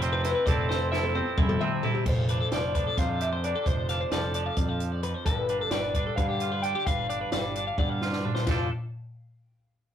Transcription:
0.00 0.33 F1 loud
0.00 0.47 F2 medium
0.00 0.47 C3 medium
0.00 0.91 F3 medium
0.00 0.47 C4 medium
0.00 0.24 E4 medium
0.00 0.48 G4 medium
0.00 0.25 C5 medium
0.00 0.12 C5 medium
0.00 closed hi-hat medium
0.13 0.24 B4 medium
0.24 0.45 E4 medium
0.24 0.46 B4 medium
0.24 0.34 C5 medium
0.24 snare soft
0.24 closed hi-hat medium
0.35 0.46 B4 medium
0.46 1.20 F1 medium
0.46 2.06 F2 medium
0.46 0.69 C4 medium
0.46 0.91 E4 medium
0.46 1.57 A4 medium
0.46 0.69 D5 medium
0.46 kick loud
0.46 closed hi-hat medium
0.69 1.14 C4 medium
0.69 0.91 C5 medium
0.69 snare medium
0.92 2.52 F3 medium
0.92 1.37 E4 medium
0.92 1.03 E5 medium
0.92 snare medium
1.03 1.15 A4 medium
1.03 high tom medium
1.15 1.60 C4 medium
1.15 1.38 C5 medium
1.15 high tom medium
1.38 1.56 F1 medium
1.38 1.83 E4 medium
1.38 1.49 E5 medium
1.38 kick loud
1.38 mid tom medium
1.49 1.60 A4 medium
1.49 mid tom medium
1.61 2.06 C3 medium
1.61 2.04 C4 medium
1.61 1.83 E5 medium
1.61 mid tom medium
1.83 2.04 E4 medium
1.83 1.94 A4 medium
1.83 floor tom medium
1.94 2.06 G4 medium
1.94 floor tom medium
2.05 2.43 F1 medium
2.05 3.65 F2 medium
2.05 2.29 A4 medium
2.05 2.54 C5 medium
2.05 kick loud
2.05 crash medium
2.28 2.76 D4 soft
2.28 2.40 B4 medium
2.28 closed hi-hat medium
2.40 2.52 A4 medium
2.52 2.89 F1 medium
2.52 4.12 F3 medium
2.52 2.74 B4 medium
2.52 2.95 D5 medium
2.52 snare loud
2.52 closed hi-hat medium
2.75 3.44 D4 medium
2.75 2.86 B4 medium
2.75 kick medium
2.75 closed hi-hat medium
2.87 2.98 A4 medium
2.97 3.53 F2 medium
2.97 3.67 C3 medium
2.97 3.09 C5 medium
2.97 3.21 F5 loud
2.97 kick loud
2.97 snare soft
2.97 closed hi-hat medium
3.09 3.32 A4 medium
3.21 3.70 G4 medium
3.21 3.28 E5 medium
3.21 closed hi-hat medium
3.33 3.44 C5 medium
3.44 3.90 D4 medium
3.44 3.55 B4 medium
3.44 3.67 D5 medium
3.44 closed hi-hat medium
3.55 3.67 A4 medium
3.66 4.03 F1 medium
3.66 5.03 F2 medium
3.66 3.89 C5 medium
3.66 4.12 C5 medium
3.66 kick loud
3.66 closed hi-hat medium
3.89 4.36 D4 soft
3.89 4.01 F5 medium
3.89 snare soft
3.89 closed hi-hat medium
4.01 4.12 C5 medium
4.11 4.49 F1 medium
4.11 5.72 F3 medium
4.11 5.00 A4 medium
4.11 4.34 D5 medium
4.11 snare loud
4.11 closed hi-hat medium
4.34 5.49 D4 soft
4.34 4.46 D5 medium
4.34 closed hi-hat medium
4.46 4.57 F5 medium
4.56 5.13 F2 medium
4.56 4.69 D5 medium
4.56 kick loud
4.56 closed hi-hat medium
4.69 4.92 F5 medium
4.80 closed hi-hat medium
4.92 5.03 D5 medium
5.03 5.26 F2 medium
5.03 5.14 B4 medium
5.03 closed hi-hat soft
5.14 5.26 C5 medium
5.25 5.63 G1 medium
5.25 6.84 G2 medium
5.25 5.49 A4 medium
5.25 5.73 B4 medium
5.25 kick loud
5.25 closed hi-hat medium
5.49 5.96 D4 medium
5.49 5.61 B4 medium
5.49 closed hi-hat medium
5.61 5.72 A4 medium
5.71 6.08 G1 medium
5.71 7.33 G3 medium
5.71 5.93 B4 medium
5.71 6.16 D5 medium
5.71 snare loud
5.71 closed hi-hat medium
5.94 6.65 D4 medium
5.94 6.06 B4 medium
5.94 kick medium
5.94 closed hi-hat medium
6.07 6.17 A4 medium
6.16 6.73 G2 medium
6.16 6.84 D3 medium
6.16 6.28 B4 medium
6.16 6.62 F5 medium
6.16 kick medium
6.16 closed hi-hat medium
6.29 6.52 G4 medium
6.40 6.90 F4 medium
6.40 closed hi-hat medium
6.52 6.64 B4 medium
6.62 7.09 D4 medium
6.62 6.75 A4 medium
6.62 6.84 G5 medium
6.62 closed hi-hat medium
6.75 6.87 G4 medium
6.86 7.24 G1 medium
6.86 8.45 G2 medium
6.86 7.09 B4 medium
6.86 7.97 F5 medium
6.86 kick medium
6.86 closed hi-hat medium
7.10 7.56 D4 soft
7.10 7.21 D5 medium
7.10 closed hi-hat medium
7.21 7.32 B4 medium
7.32 7.70 G1 medium
7.32 8.45 G3 medium
7.32 7.54 D5 medium
7.32 snare loud
7.32 closed hi-hat medium
7.55 8.24 D4 soft
7.55 7.67 D5 medium
7.55 closed hi-hat medium
7.67 7.78 F5 medium
7.78 8.34 G2 medium
7.78 8.45 D3 medium
7.78 7.90 D5 medium
7.78 kick loud
7.78 high tom medium
7.90 8.12 F5 medium
8.02 8.45 F4 medium
8.02 snare medium
8.12 8.24 D5 medium
8.12 snare medium
8.24 8.45 D4 medium
8.24 8.35 B4 medium
8.24 floor tom medium
8.35 8.47 C5 medium
8.35 snare medium
8.46 8.69 F1 medium
8.46 8.68 F2 medium
8.46 8.68 F3 medium
8.46 8.69 D4 medium
8.46 8.68 F4 medium
8.46 8.69 G4 soft
8.46 kick medium
8.46 snare medium
8.46 ride bell medium
8.51 8.70 A4 medium

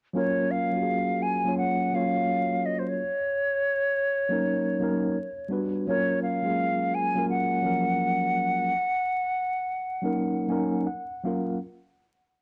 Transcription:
0.13 0.64 F#3 medium
0.13 0.64 A#3 medium
0.13 0.64 C#4 medium
0.13 0.65 F4 medium
0.13 0.65 A#4 loud
0.13 0.52 C#5 medium
0.51 1.24 F5 medium
0.72 1.32 F#3 medium
0.72 1.33 A#3 medium
0.72 1.33 C#4 medium
0.72 1.34 F4 medium
0.72 0.79 F#4 medium
0.83 1.37 G#4 medium
1.22 1.57 G#5 loud
1.45 1.88 F#3 medium
1.45 1.89 A#3 medium
1.45 1.89 C#4 medium
1.45 1.89 F4 medium
1.45 1.90 C#5 medium
1.58 1.96 F#5 loud
1.92 3.00 F#3 medium
1.92 3.00 A#3 medium
1.92 3.01 C#4 medium
1.92 3.01 F4 medium
1.92 3.01 C#5 medium
1.92 2.67 F5 loud
2.66 2.80 D#5 medium
2.79 2.90 C5 medium
2.88 5.50 C#5 loud
4.29 4.73 F#3 medium
4.29 4.73 A#3 medium
4.29 4.74 C#4 medium
4.29 4.74 D#4 medium
4.29 4.75 A#4 medium
4.80 5.15 F#3 medium
4.80 5.15 A#3 medium
4.80 5.16 C#4 medium
4.80 5.16 D#4 medium
4.80 5.17 A#4 medium
5.49 5.82 G3 medium
5.49 5.82 B3 medium
5.49 5.83 D4 medium
5.49 5.83 F#4 medium
5.49 5.84 B4 medium
5.87 6.36 F#3 medium
5.87 6.37 A#3 medium
5.87 6.37 C#4 medium
5.87 6.37 F4 medium
5.87 6.38 A#4 loud
5.87 6.20 C#5 medium
6.23 6.96 F5 loud
6.43 7.03 F#3 medium
6.43 6.48 G#3 soft
6.43 7.04 C#4 medium
6.43 7.05 F4 medium
6.43 7.05 G#4 medium
6.50 7.07 A#3 medium
6.95 7.29 G#5 loud
7.15 7.59 F#3 medium
7.15 7.59 A#3 medium
7.15 7.60 C#4 medium
7.15 7.60 F4 medium
7.15 7.61 A#4 medium
7.30 10.82 F#5 loud
7.62 8.71 F3 medium
7.62 8.70 F#3 medium
7.62 8.71 A#3 medium
7.62 8.71 C#4 medium
7.62 8.72 A#4 medium
10.02 10.45 F#3 medium
10.02 10.46 A#3 medium
10.02 10.46 C#4 medium
10.02 10.47 D#4 medium
10.02 10.47 A#4 medium
10.48 10.85 F#3 medium
10.48 10.85 A#3 medium
10.48 10.86 C#4 medium
10.48 10.86 D#4 medium
10.48 10.87 A#4 medium
10.48 10.83 G#5 medium
10.87 11.19 F#5 medium
11.23 11.55 F#3 medium
11.23 11.55 A#3 medium
11.23 11.56 C#4 medium
11.23 11.56 F4 medium
11.23 11.56 A#4 medium
11.23 11.56 F5 medium

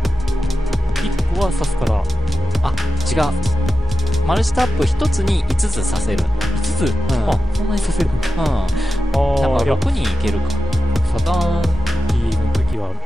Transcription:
0.00 1.83 G4 medium
0.05 0.27 D#1 loud
0.05 1.85 D#3 medium
0.05 1.85 C#4 medium
0.05 1.85 A#4 medium
0.05 kick loud
0.05 closed hi-hat medium
0.28 0.71 D#1 loud
0.28 closed hi-hat medium
0.50 closed hi-hat medium
0.73 1.17 D#1 loud
0.73 kick medium
0.73 closed hi-hat medium
0.96 clap loud
0.96 closed hi-hat medium
1.19 1.40 D#1 loud
1.19 kick medium
1.19 closed hi-hat medium
1.41 1.85 D#1 loud
1.41 closed hi-hat medium
1.64 closed hi-hat medium
1.87 2.34 C#2 loud
1.87 5.47 F3 medium
1.87 5.47 C#4 medium
1.87 5.47 G#4 medium
1.87 3.67 C5 medium
1.87 kick loud
1.87 closed hi-hat medium
2.10 closed hi-hat medium
2.32 2.54 F2 loud
2.32 closed hi-hat medium
2.55 3.42 C#2 loud
2.55 kick medium
2.55 closed hi-hat medium
2.78 clap loud
2.78 closed hi-hat medium
3.00 closed hi-hat medium
3.23 closed hi-hat medium
3.46 3.68 C#2 loud
3.46 closed hi-hat medium
3.68 3.90 C#2 loud
3.68 5.48 A#4 medium
3.68 kick loud
3.68 closed hi-hat medium
3.91 4.35 C#2 loud
3.91 closed hi-hat medium
3.99 closed hi-hat medium
4.07 closed hi-hat soft
4.14 closed hi-hat medium
4.37 4.80 C#2 loud
4.37 kick medium
4.37 open hi-hat medium
4.60 clap loud
4.60 closed hi-hat medium
4.82 5.04 C#2 loud
4.82 kick medium
4.82 closed hi-hat medium
5.05 5.27 C#2 loud
5.05 closed hi-hat medium
5.28 5.50 C#2 loud
5.28 kick medium
5.28 closed hi-hat medium
5.50 6.16 G#1 loud
5.50 7.30 G#3 medium
5.50 7.30 D#4 medium
5.50 9.10 G4 medium
5.50 7.30 C5 loud
5.50 kick loud
5.50 closed hi-hat medium
5.73 closed hi-hat medium
5.96 closed hi-hat medium
6.18 6.65 G#1 loud
6.18 kick medium
6.18 closed hi-hat medium
6.41 clap loud
6.41 closed hi-hat medium
6.64 7.07 D#2 loud
6.64 closed hi-hat medium
6.87 closed hi-hat medium
7.09 7.31 G#1 loud
7.09 closed hi-hat medium
7.32 7.54 D#1 loud
7.32 9.12 A#3 medium
7.32 9.12 D#4 medium
7.32 9.12 C#5 medium
7.32 kick loud
7.32 closed hi-hat medium
7.55 7.99 D#1 loud
7.55 closed hi-hat medium
7.78 closed hi-hat medium
8.00 8.44 D#1 loud
8.00 kick medium
8.00 closed hi-hat medium
8.23 clap loud
8.23 closed hi-hat medium
8.46 8.68 D#1 loud
8.46 kick medium
8.46 closed hi-hat medium
8.68 9.12 D#1 loud
8.68 closed hi-hat medium
8.91 closed hi-hat medium
9.14 9.61 C#2 loud
9.14 12.73 G#3 medium
9.14 12.73 C#4 medium
9.14 12.73 F4 medium
9.14 12.73 C5 medium
9.14 kick loud
9.14 closed hi-hat medium
9.37 closed hi-hat medium
9.59 9.81 F2 loud
9.59 closed hi-hat medium
9.82 10.69 C#2 loud
9.82 kick medium
9.82 closed hi-hat medium
10.05 clap loud
10.05 closed hi-hat medium
10.28 closed hi-hat medium
10.50 closed hi-hat medium
10.73 10.95 C#2 loud
10.73 closed hi-hat medium
10.96 11.18 C#2 loud
10.96 kick loud
10.96 closed hi-hat medium
11.19 11.62 C#2 loud
11.19 closed hi-hat medium
11.26 closed hi-hat medium
11.34 closed hi-hat soft
11.41 closed hi-hat medium
11.64 12.08 C#2 loud
11.64 kick medium
11.64 open hi-hat medium
11.87 clap loud
11.87 closed hi-hat medium
12.09 12.31 C#2 loud
12.09 kick medium
12.09 closed hi-hat medium
12.32 12.54 C#2 loud
12.32 closed hi-hat medium
12.55 12.73 C#2 loud
12.55 kick medium
12.55 closed hi-hat medium

